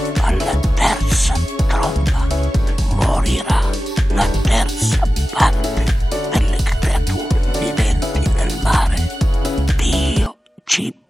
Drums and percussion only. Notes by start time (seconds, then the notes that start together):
0.05 closed hi-hat
0.16 kick, snare, clap, closed hi-hat, ride, tambourine
0.29 closed hi-hat
0.40 open hi-hat, ride, tambourine
0.53 closed hi-hat
0.63 kick, closed hi-hat, ride, tambourine
0.77 snare, closed hi-hat
0.87 open hi-hat, ride, tambourine
1.01 closed hi-hat
1.11 kick, snare, clap, closed hi-hat, ride, tambourine
1.24 closed hi-hat
1.35 open hi-hat, ride, tambourine
1.48 closed hi-hat
1.59 kick, closed hi-hat, ride, tambourine
1.72 closed hi-hat
1.83 open hi-hat, ride, tambourine
1.96 closed hi-hat
2.06 kick, snare, clap, closed hi-hat, ride, tambourine
2.19 snare, closed hi-hat
2.31 snare, open hi-hat, ride, tambourine
2.43 closed hi-hat
2.54 kick, closed hi-hat, ride, tambourine
2.67 clap, closed hi-hat
2.78 kick, open hi-hat, ride, tambourine
2.91 closed hi-hat
3.02 kick, snare, clap, closed hi-hat, ride, tambourine
3.15 closed hi-hat
3.26 snare, open hi-hat, ride, tambourine
3.39 closed hi-hat
3.50 kick, closed hi-hat, ride, tambourine
3.62 snare, closed hi-hat, tambourine
3.73 open hi-hat, ride
3.86 closed hi-hat, tambourine
3.97 kick, snare, clap, closed hi-hat, ride, tambourine
4.10 snare, closed hi-hat
4.20 snare, open hi-hat, ride, tambourine
4.34 snare, closed hi-hat, tambourine
4.45 kick, closed hi-hat, ride, tambourine
4.57 snare, closed hi-hat, tambourine
4.68 open hi-hat, ride, tambourine
4.81 closed hi-hat, tambourine
4.92 kick, snare, clap, closed hi-hat, ride, tambourine
5.05 closed hi-hat, tambourine
5.16 open hi-hat, ride, tambourine
5.29 closed hi-hat, tambourine
5.40 kick, closed hi-hat, ride, tambourine
5.53 closed hi-hat, tambourine
5.64 open hi-hat, ride, tambourine
5.77 closed hi-hat, tambourine
5.87 kick, snare, clap, closed hi-hat, ride, tambourine
6.00 snare, closed hi-hat, tambourine
6.12 snare, open hi-hat, ride, tambourine
6.24 closed hi-hat, tambourine
6.35 kick, closed hi-hat, ride, tambourine
6.48 closed hi-hat, tambourine
6.59 kick, open hi-hat, ride, tambourine
6.72 closed hi-hat, tambourine
6.83 kick, snare, clap, closed hi-hat, ride, tambourine
6.95 closed hi-hat, tambourine
7.07 open hi-hat, ride, tambourine
7.20 closed hi-hat, tambourine
7.30 kick, closed hi-hat, open hi-hat, ride, tambourine
7.43 closed hi-hat, tambourine
7.54 snare, open hi-hat, ride, tambourine
7.67 closed hi-hat, tambourine
7.78 kick, snare, clap, closed hi-hat, ride, tambourine
7.91 closed hi-hat, tambourine
8.02 open hi-hat, ride, tambourine
8.14 closed hi-hat, tambourine
8.26 kick, closed hi-hat, ride, tambourine
8.38 snare, closed hi-hat, tambourine
8.49 open hi-hat, ride, tambourine
8.62 closed hi-hat, tambourine
8.73 kick, snare, clap, closed hi-hat, ride, tambourine
8.86 closed hi-hat, tambourine
8.97 open hi-hat, ride, tambourine
9.10 closed hi-hat, tambourine
9.21 kick, closed hi-hat, ride, tambourine
9.34 closed hi-hat, tambourine
9.45 open hi-hat, ride, tambourine
9.58 closed hi-hat, tambourine
9.68 kick, snare, clap, closed hi-hat, ride, tambourine
9.81 snare, closed hi-hat, tambourine
9.93 snare, open hi-hat, ride, tambourine
10.05 closed hi-hat, tambourine
10.16 kick, closed hi-hat, ride, tambourine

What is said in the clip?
alla terza tromba. Morirà la terza parte delle creature viventi nel mare. Dio ci